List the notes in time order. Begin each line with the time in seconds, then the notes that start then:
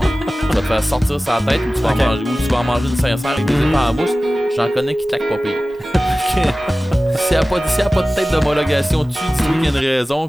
Already playing: F#1
0.02 E4 A#4 D#5, kick, closed hi-hat
0.06 D#4
0.15 muted clean electric guitar stroke
0.26 E4 A#4 D#5, open hi-hat
0.40 F#1 E4 A#4 D#5, closed hi-hat
0.51 F#1, muted clean electric guitar stroke, kick, snare, clap, closed hi-hat
0.64 E4 A#4 D#5
0.76 G#1, muted clean electric guitar stroke, open hi-hat
0.89 muted clean electric guitar stroke, snare, closed hi-hat
1.01 F#2, kick, closed hi-hat
1.13 muted clean electric guitar stroke
1.26 E4 A#4 D#5, open hi-hat
1.39 G#2, muted clean electric guitar stroke, closed hi-hat
1.49 A#1 E4 F#4 A#4 D#5, kick, snare, clap, closed hi-hat
1.63 muted clean electric guitar stroke
1.75 B1 D#4, muted clean electric guitar stroke, open hi-hat
1.87 G#4 C#5 D#5, closed hi-hat
1.99 C#4 G#4 C#5 D#5, kick, closed hi-hat
2.14 muted clean electric guitar stroke
2.25 G#4 C#5 D#5, open hi-hat
2.37 B1 G#4 C#5 D#5, closed hi-hat
2.50 B1, muted clean electric guitar stroke, kick, snare, clap, closed hi-hat
2.63 G#4 C#5 D#5
2.74 C#2 B3, muted clean electric guitar stroke, open hi-hat
2.87 muted clean electric guitar stroke, snare, closed hi-hat
2.99 B2 C#4, kick, closed hi-hat
3.13 muted clean electric guitar stroke
3.23 G#4 C#5 D#5, open hi-hat
3.37 G#2, muted clean electric guitar stroke, closed hi-hat
3.48 B1 D#4, muted clean electric guitar stroke, kick, snare, clap, closed hi-hat
3.61 G#4 C#5 D#5
3.73 G#1 B3 F#4 A#4, open hi-hat
3.86 muted clean electric guitar stroke, closed hi-hat
3.98 B3 F#4 G#4 A#4
4.11 muted clean electric guitar stroke
4.22 B3 F#4 A#4
4.35 B3 F#4 A#4
4.47 muted clean electric guitar stroke
4.60 B3 F#4 A#4
4.71 muted clean electric guitar stroke
4.84 muted clean electric guitar stroke
5.09 muted clean electric guitar stroke
5.20 C#4 E4 A#4
5.34 muted clean electric guitar stroke
5.45 C#4 E4 A#4
5.59 muted clean electric guitar stroke
5.70 muted clean electric guitar stroke
5.83 C#4 E4 A#4
5.94 B1 F#4 A#4 D#5 F#5, kick, crash
6.08 muted clean electric guitar stroke
6.19 F#4 A#4 D#5, open hi-hat
6.32 B1 F#4 A#4 D#5, closed hi-hat
6.44 D#5, muted clean electric guitar stroke, kick, snare, clap, closed hi-hat
6.57 F#4 A#4 D#5
6.68 F#2 B4, muted clean electric guitar stroke, open hi-hat
6.81 muted clean electric guitar stroke, snare, closed hi-hat
6.93 B2 C#5, kick, closed hi-hat
7.06 muted clean electric guitar stroke
7.17 F#4 A#4 D#5, open hi-hat
7.29 B1, muted clean electric guitar stroke, closed hi-hat
7.41 D#5, kick, snare, clap, closed hi-hat
7.55 F#4 A#4 D#5
7.66 A#1 F#4 A#4 D#5, open hi-hat
7.81 muted clean electric guitar stroke, closed hi-hat
7.91 B1 F#4 A#4 D#5, kick, closed hi-hat
8.05 muted clean electric guitar stroke
8.16 F#4 A#4 D#5, open hi-hat
8.29 B1 F#4 A#4 D#5, closed hi-hat
8.41 muted clean electric guitar stroke, kick, snare, clap, closed hi-hat
8.53 F#4 A#4 D#5
8.65 F#2, muted clean electric guitar stroke, open hi-hat
8.79 muted clean electric guitar stroke, snare, closed hi-hat
8.90 B2, kick, closed hi-hat
9.04 muted clean electric guitar stroke
9.14 F#4 A#4 D#5, open hi-hat
9.28 B1, muted clean electric guitar stroke, closed hi-hat
9.39 F#4 A#4 D#5, kick, snare, clap, closed hi-hat
9.52 muted clean electric guitar stroke
9.64 C#2, muted clean electric guitar stroke, open hi-hat
9.77 G#4 C5 F5, closed hi-hat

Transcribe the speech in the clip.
tu vas te faire sortir sa tête ou tu vas, en manger, ou tu vas en manger une sincère avec des Mhm. épées en mousse. J'en connais qui claquent pas pire. Fait que, S'il n'y a, pas y a pas de tête d'homologation dessus, dis-toi Mhm. qu'il y a une raison.